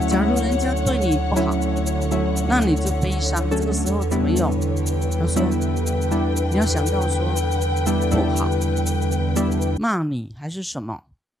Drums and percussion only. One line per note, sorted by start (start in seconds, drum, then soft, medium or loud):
0.02 shaker soft
0.12 shaker soft
0.37 shaker medium
0.52 shaker soft
0.62 shaker soft
0.77 shaker soft
0.87 shaker medium
1.02 shaker soft
1.12 shaker soft
1.37 shaker medium
1.52 shaker soft
1.62 shaker soft
1.77 shaker soft
1.87 shaker medium
2.02 shaker soft
2.12 shaker soft
2.37 shaker medium
2.52 shaker soft
2.62 shaker soft
2.77 shaker soft
2.87 shaker medium
3.02 shaker soft
3.12 shaker soft
3.37 shaker medium
3.52 shaker soft
3.62 shaker soft
3.77 shaker soft
3.87 shaker medium
4.02 shaker soft
4.12 shaker soft
4.37 shaker medium
4.52 shaker soft
4.62 shaker soft
4.77 shaker soft
4.87 shaker medium
5.02 shaker soft
5.12 shaker soft
5.37 shaker medium
5.52 shaker soft
5.62 shaker soft
5.77 shaker soft
5.87 shaker medium
6.02 shaker soft
6.12 shaker soft
6.37 shaker medium
6.52 shaker soft
6.62 shaker soft
6.77 shaker soft
6.87 shaker medium
7.02 shaker soft
7.12 shaker soft
7.37 shaker medium
7.52 shaker soft
7.62 shaker soft
7.77 shaker soft
7.87 shaker medium
8.02 shaker soft
8.12 shaker soft
8.36 shaker medium
8.52 shaker soft
8.62 shaker soft
8.77 shaker soft
8.87 shaker medium
9.02 shaker soft
9.12 shaker soft
9.36 shaker medium
9.52 shaker soft
9.62 shaker soft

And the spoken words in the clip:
假如人家对你不好，那你就悲伤，这个时候怎么用？他说你要想到说不好，骂你还是什么？